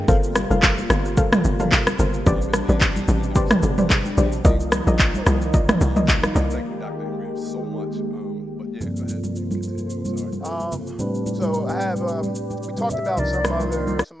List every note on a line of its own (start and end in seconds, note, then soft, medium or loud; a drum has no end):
0.08 0.45 G1 loud
0.08 4.41 C3 medium
0.08 2.24 G3 medium
0.08 2.24 A#3 medium
0.08 2.24 F4 medium
0.08 0.47 A4 loud
0.08 0.47 A#4 medium
0.08 0.47 C5 medium
0.08 0.47 F5 loud
0.08 kick loud
0.08 low conga medium
0.08 shaker medium
0.24 shaker medium
0.35 cross-stick loud
0.35 high conga medium
0.35 shaker loud
0.50 0.85 F1 medium
0.50 0.63 A4 medium
0.50 0.63 A#4 medium
0.50 0.63 C5 medium
0.50 0.63 F5 medium
0.50 high conga medium
0.50 shaker medium
0.62 kick medium
0.62 clap medium
0.62 shaker medium
0.78 high conga medium
0.78 shaker soft
0.90 1.38 G1 loud
0.90 cross-stick loud
0.90 shaker medium
1.05 shaker medium
1.17 1.32 A4 loud
1.17 1.32 A#4 medium
1.17 1.33 C5 medium
1.17 1.33 F5 loud
1.17 kick loud
1.17 low conga medium
1.17 shaker medium
1.32 cross-stick loud
1.32 mid tom medium
1.32 high conga medium
1.32 shaker medium
1.44 1.92 G1 medium
1.44 shaker medium
1.60 1.96 A4 medium
1.60 1.96 A#4 medium
1.60 1.96 C5 medium
1.60 1.97 F5 medium
1.60 mid tom medium
1.60 high conga medium
1.60 shaker medium
1.72 kick loud
1.72 clap loud
1.72 shaker medium
1.87 cross-stick loud
1.87 high conga medium
1.87 shaker medium
1.99 2.23 G1 loud
1.99 2.24 A4 medium
1.99 2.25 A#4 medium
1.99 2.25 C5 medium
1.99 2.25 F5 medium
1.99 low conga medium
1.99 shaker loud
2.14 shaker medium
2.26 2.63 A1 loud
2.26 4.43 B2 medium
2.26 4.42 G3 medium
2.26 4.43 D4 medium
2.26 2.65 G4 loud
2.26 2.65 B4 medium
2.26 2.65 C5 medium
2.26 2.65 D5 loud
2.26 kick loud
2.26 low conga medium
2.26 shaker medium
2.42 shaker medium
2.53 cross-stick loud
2.53 high conga medium
2.53 shaker loud
2.69 3.03 A1 medium
2.69 2.81 G4 medium
2.69 2.81 B4 medium
2.69 2.81 C5 medium
2.69 2.81 D5 medium
2.69 high conga medium
2.69 shaker medium
2.81 kick loud
2.81 clap medium
2.81 shaker medium
2.96 high conga medium
2.96 shaker medium
3.08 3.56 A1 loud
3.08 shaker medium
3.23 shaker medium
3.35 3.51 G4 medium
3.35 3.51 B4 medium
3.35 3.51 C5 medium
3.35 3.51 D5 loud
3.35 kick loud
3.35 low conga medium
3.35 shaker medium
3.50 cross-stick loud
3.50 mid tom loud
3.50 high conga medium
3.50 shaker medium
3.63 4.10 G1 medium
3.63 shaker medium
3.78 4.14 G4 medium
3.78 4.15 B4 medium
3.78 4.15 C5 medium
3.78 4.15 D5 medium
3.78 mid tom medium
3.78 high conga medium
3.78 shaker medium
3.90 kick medium
3.90 clap loud
3.90 shaker medium
4.05 high conga medium
4.05 shaker medium
4.17 4.41 A#1 loud
4.17 4.43 G4 medium
4.17 4.43 B4 medium
4.17 4.43 C5 medium
4.17 4.43 D5 medium
4.17 low conga medium
4.17 shaker loud
4.32 shaker soft
4.44 4.82 C2 loud
4.44 6.61 D#3 medium
4.44 6.61 F3 medium
4.44 8.77 A#3 medium
4.44 6.61 D#4 medium
4.44 4.83 F4 loud
4.44 4.83 A#4 medium
4.44 4.83 D5 medium
4.44 4.84 D#5 loud
4.44 kick loud
4.44 low conga medium
4.44 shaker medium
4.60 shaker medium
4.72 cross-stick loud
4.72 high conga medium
4.72 shaker medium
4.87 5.21 A#1 medium
4.87 4.99 F4 medium
4.87 4.99 A#4 medium
4.87 4.99 D5 medium
4.87 4.99 D#5 medium
4.87 high conga medium
4.87 shaker medium
4.99 kick loud
4.99 clap medium
4.99 shaker medium
5.14 high conga medium
5.14 shaker soft
5.26 5.74 C2 loud
5.26 cross-stick medium
5.26 shaker medium
5.42 shaker medium
5.54 5.69 F4 loud
5.54 5.69 A#4 medium
5.54 5.69 D5 medium
5.54 5.69 D#5 loud
5.54 kick loud
5.54 low conga medium
5.54 shaker medium
5.69 cross-stick loud
5.69 mid tom medium
5.69 high conga medium
5.69 shaker medium
5.81 6.29 C2 medium
5.81 shaker medium
5.96 6.33 F4 medium
5.96 6.33 A#4 medium
5.96 6.33 D5 medium
5.96 6.33 D#5 medium
5.96 mid tom medium
5.96 high conga medium
5.96 shaker medium
6.08 kick medium
6.08 clap loud
6.08 shaker medium
6.23 cross-stick medium
6.23 high conga medium
6.23 shaker medium
6.35 6.59 C2 medium
6.35 6.61 F4 medium
6.35 6.61 A#4 medium
6.35 6.61 D5 medium
6.35 6.61 D#5 medium
6.35 low conga medium
6.35 shaker loud
6.50 shaker soft
6.63 8.79 D#3 medium
6.63 8.79 G#3 medium
6.63 8.79 G4 medium
8.81 10.95 G2 medium
8.81 10.97 G2 medium
8.81 10.97 C3 medium
8.81 10.95 F3 medium
8.81 10.97 A#3 medium
8.81 10.96 A#3 medium
8.81 10.96 C4 medium
8.81 10.97 F4 medium
8.81 10.97 A4 medium
8.81 10.96 A4 medium
8.81 9.38 D5 loud
8.81 low conga medium
8.81 shaker medium
8.96 shaker soft
9.08 high conga medium
9.08 shaker medium
9.23 high conga medium
9.23 shaker medium
9.36 10.73 C5 loud
9.36 shaker medium
9.51 high conga medium
9.51 shaker soft
9.63 shaker medium
9.78 high conga medium
9.78 shaker soft
9.90 shaker medium
10.05 high conga medium
10.05 shaker medium
10.17 shaker medium
10.32 high conga medium
10.32 shaker soft
10.45 shaker medium
10.60 high conga medium
10.60 shaker soft
10.72 low conga medium
10.72 shaker medium
10.87 shaker soft
10.99 13.13 A2 medium
10.99 13.15 C3 medium
10.99 13.13 G3 medium
10.99 13.14 C4 medium
10.99 13.14 D4 medium
10.99 13.15 G4 medium
10.99 13.15 B4 medium
10.99 13.14 B4 medium
10.99 14.05 D5 medium
10.99 low conga medium
10.99 shaker medium
11.14 shaker soft
11.26 high conga medium
11.26 shaker medium
11.42 high conga medium
11.42 shaker medium
11.54 shaker medium
11.69 high conga medium
11.69 shaker soft
11.81 shaker medium
11.96 high conga soft
11.96 shaker soft
12.08 shaker medium
12.23 high conga medium
12.23 shaker medium
12.35 shaker medium
12.51 high conga medium
12.51 shaker soft
12.63 shaker medium
12.78 high conga medium
12.78 shaker soft
12.90 13.20 E5 medium
12.90 low conga medium
12.90 shaker medium
13.05 shaker soft
13.17 14.05 C2 medium
13.17 14.05 D#3 medium
13.17 14.05 F3 medium
13.17 14.05 A#3 medium
13.17 14.05 D4 medium
13.17 14.05 D#4 medium
13.17 14.05 F4 medium
13.17 14.05 A#4 medium
13.17 13.47 D5 medium
13.17 low conga medium
13.17 shaker medium
13.33 shaker medium
13.45 14.02 C5 medium
13.45 cross-stick medium
13.45 high conga medium
13.45 shaker medium
13.60 high conga medium
13.60 shaker medium
13.72 shaker medium
13.87 high conga medium
13.87 shaker soft
13.99 14.05 D5 loud
13.99 cross-stick medium
13.99 shaker medium